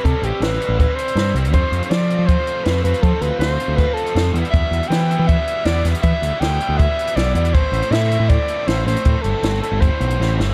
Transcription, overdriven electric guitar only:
\new Staff \with { instrumentName = "Overdriven electric guitar" } { \clef bass \time 4/4 \key e \phrygian \tempo 4 = 160 <c e g c' e'>4 <c e g c' e'>8 <c e g c' e'>8 <c e g c' e'>4 <c e g c' e'>8 <c e g c' e'>8 | <f, c f a c' f'>4 <f, c f a c' f'>8 <f, c f a c' f'>8 <f, c f a c' f'>4 <f, c f a c' f'>8 <f, c f a c' f'>8 | <f, c f a c' f'>4 <f, c f a c' f'>8 <f, c f a c' f'>8 <f, c f a c' f'>4 <f, c f a c' f'>8 <e, b, e g b e'>8 | <e, b, e g b e'>4 <e, b, e g b e'>8 <e, b, e g b e'>8 <e, b, e g b e'>4 <e, b, e g b e'>8 <e, b, e g b e'>8 |
<e, b, e g b e'>4 <e, b, e g b e'>8 <e, b, e g b e'>8 <e, b, e g b e'>4 <e, b, e g b e'>8 <e, b, e g b e'>8 | <a, e a c' e'>4 <a, e a c' e'>8 <a, e a c' e'>8 <a, e a c' e'>4 <a, e a c' e'>8 <a, e a c' e'>8 | <a, e a c' e'>4 <a, e a c' e'>8 <a, e a c' e'>8 <a, e a c' e'>4 <a, e a c' e'>8 <a, e a c' e'>8 | }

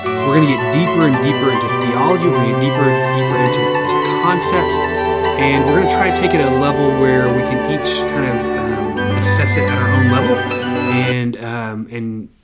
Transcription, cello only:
\new Staff \with { instrumentName = "Cello" } { \clef bass \time 4/4 \key g \major \tempo 4 = 109 a,4 a,4 b,4 b,4 | c4 c4 d4 d4 | e,1 | d,2 d,4. r8 |
g,4 g,4 b,4 b,4 | }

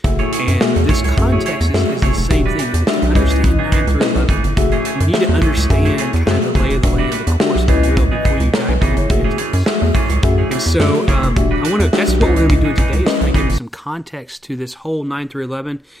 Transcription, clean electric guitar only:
\new Staff \with { instrumentName = "Clean electric guitar" } { \time 4/4 \key fis \minor \tempo 4 = 106 r16 <a e' gis' cis''>16 <a e' gis' cis''>16 r8. <a e' gis' cis''>16 <a e' gis' cis''>16 r16 <a e' gis' cis''>16 <a e' gis' cis''>16 r8. <a e' gis' cis''>16 r16 | r16 <g d' fis' b'>16 <g d' fis' b'>16 r8. <e b dis' gis'>16 <e b dis' gis'>16 r16 <e b dis' gis'>16 <e b dis' gis'>16 r8. <e b dis' gis'>16 r16 | r16 <e a cis' gis'>16 <e a cis' gis'>16 r8. <e a cis' gis'>16 <e a cis' gis'>16 r16 <e a cis' gis'>16 <e a cis' gis'>16 r8. <e a cis' gis'>16 r16 | r16 <g d' fis' b'>16 <g d' fis' b'>16 r8. <e b dis' gis'>16 <e b dis' gis'>16 r16 <e b dis' gis'>16 <e b dis' gis'>16 r8. <e b dis' gis'>16 r16 |
r16 <e a cis' gis'>16 <e a cis' gis'>16 r8. <e a cis' gis'>16 <e a cis' gis'>16 r16 <e a cis' gis'>16 <e a cis' gis'>16 r8. <e a cis' gis'>16 r16 | r16 <g d' fis' b'>16 <g d' fis' b'>16 r8. <e b dis' gis'>16 <e b dis' gis'>16 r16 <e b dis' gis'>16 <e b dis' gis'>16 r8. <e b dis' gis'>16 r16 | }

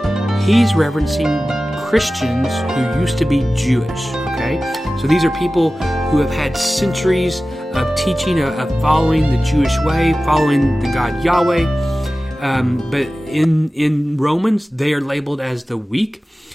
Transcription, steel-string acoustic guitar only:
\new Staff \with { instrumentName = "Steel-string acoustic guitar" } { \time 4/4 \key f \major \tempo 4 = 125 << { <g bes d' g'>8 c'16 d'16 bes8 g'8 d'4 g'8 d'8 | r8 c'8 a8 a'8 c'4 a'8 c'8~ | c'8 e'8 c'8 g'8 e'4 g'8 e'8 | <f a c' a'>8 a'8 c'8 a4 a'4 c'8 |
c'8 a'8 c'8 a4 a'4 c'8 | e'8 g'8 e'8 c'4 g'4 e'8 | e'8 g'8 e'8 c'4 g'4 e'8 | } \\ { g,4 g4 d4 g4 | f,4 f4 c4 f4 | c4 e4 g,4 e4 | f,4 f4 c4 f4 |
f,4 f4 c4 f4 | c4 e4 g,4 e4 | c4 e4 g,4 e4 | } >> }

